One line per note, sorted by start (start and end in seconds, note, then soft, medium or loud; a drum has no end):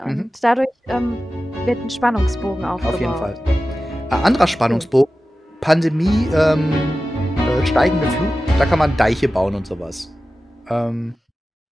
0.88 0.96 F#1 soft
0.88 0.96 F#2 soft
0.88 2.14 A3 soft
0.88 2.14 C#4 soft
0.88 1.08 F#4 soft
0.88 1.08 A4 soft
0.88 1.08 C#5 soft
0.88 taiko soft
1.09 1.18 F#1 soft
1.09 1.18 F#2 soft
1.09 1.17 F#4 soft
1.09 1.18 A4 soft
1.09 1.19 C#5 soft
1.31 1.39 F#1 soft
1.31 1.39 F#2 soft
1.31 1.39 F#4 soft
1.31 1.40 A4 soft
1.31 1.40 C#5 soft
1.52 1.62 F#1 medium
1.52 1.60 F#2 soft
1.52 1.73 F#4 soft
1.52 1.73 A4 medium
1.52 1.73 C#5 medium
1.52 taiko soft
1.74 1.83 F#1 soft
1.74 1.82 F#2 soft
1.74 1.82 F#4 soft
1.74 1.84 A4 soft
1.74 1.82 C#5 soft
2.17 2.26 B1 medium
2.17 2.25 B2 medium
2.17 3.45 F#3 soft
2.17 3.45 D#4 medium
2.17 2.37 F#4 medium
2.17 2.38 B4 medium
2.17 2.37 D#5 medium
2.17 taiko medium
2.38 2.47 B1 soft
2.38 2.47 B2 soft
2.38 2.47 F#4 soft
2.38 2.48 B4 soft
2.38 2.46 D#5 soft
2.59 2.69 B1 soft
2.59 2.69 B2 soft
2.59 2.68 F#4 soft
2.59 2.70 B4 soft
2.59 2.67 D#5 soft
2.82 2.90 B1 medium
2.82 2.90 B2 medium
2.82 3.02 F#4 medium
2.82 3.03 B4 medium
2.82 3.02 D#5 medium
2.82 taiko medium
3.04 3.12 B1 soft
3.04 3.12 B2 soft
3.04 3.12 F#4 medium
3.04 3.13 B4 soft
3.04 3.13 D#5 soft
3.46 3.55 C#2 medium
3.46 3.55 C#3 medium
3.46 4.74 G#3 medium
3.46 4.74 E4 medium
3.46 3.67 E4 medium
3.46 3.68 G#4 medium
3.46 3.67 C#5 medium
3.46 taiko medium
3.68 3.77 C#2 soft
3.68 3.76 C#3 soft
3.68 3.77 E4 soft
3.68 3.78 G#4 soft
3.68 3.77 C#5 soft
3.90 3.98 C#2 soft
3.90 3.98 C#3 medium
3.90 4.00 E4 medium
3.90 4.00 G#4 medium
3.90 3.98 C#5 medium
4.11 4.20 C#2 medium
4.11 4.19 C#3 medium
4.11 4.32 E4 medium
4.11 4.32 G#4 medium
4.11 4.31 C#5 medium
4.11 taiko medium
4.32 4.42 C#2 soft
4.32 4.41 C#3 medium
4.32 4.41 E4 medium
4.32 4.41 G#4 medium
4.32 4.40 C#5 soft
6.05 6.14 F#1 medium
6.05 6.13 F#2 medium
6.05 7.33 A3 medium
6.05 6.26 C#4 medium
6.05 7.33 C#4 medium
6.05 6.26 F#4 medium
6.05 7.33 A4 medium
6.05 taiko medium
6.05 tam-tam medium
6.05 cymbal swell medium
6.27 6.36 F#1 medium
6.27 6.35 F#2 medium
6.27 6.36 C#4 soft
6.27 6.36 F#4 soft
6.27 taiko low soft
6.48 6.58 F#1 medium
6.48 6.57 F#2 medium
6.48 6.56 C#4 medium
6.48 6.58 C#4 medium
6.71 6.80 F#1 medium
6.71 6.79 F#2 medium
6.71 6.92 C#4 medium
6.71 6.92 F#4 medium
6.71 taiko medium
7.15 7.23 F#1 medium
7.15 7.23 F#2 medium
7.15 7.24 C#4 medium
7.36 7.45 B1 loud
7.36 7.45 B2 loud
7.36 8.48 F#3 loud
7.36 7.57 D#4 loud
7.36 8.46 D#4 loud
7.36 7.58 F#4 loud
7.36 8.48 B4 loud
7.36 taiko loud
7.58 7.67 B1 medium
7.58 7.68 B2 medium
7.58 7.66 D#4 medium
7.58 7.68 F#4 medium
7.58 taiko low medium
7.81 7.90 B1 medium
7.81 7.90 B2 medium
7.81 7.89 D#4 medium
8.03 8.12 B1 loud
8.03 8.12 B2 loud
8.03 8.24 D#4 loud
8.03 8.24 F#4 loud
8.03 taiko medium
8.48 8.74 F#1 loud
8.48 8.74 F#2 medium
8.48 8.67 A3 medium
8.48 8.73 C#4 medium
8.48 8.68 C#4 medium
8.48 8.73 F#4 medium
8.48 8.74 A4 medium
8.48 concert bass drum medium
8.48 taiko loud
8.48 crash medium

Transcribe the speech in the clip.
Und dadurch ähm, wird ein Spannungsbogen aufgebaut. Auf jeden Fall. Äh, anderer Spannungsbogen, Pandemie, ähm, äh, steigende Flut, da kann man Deiche bauen und sowas. Ähm,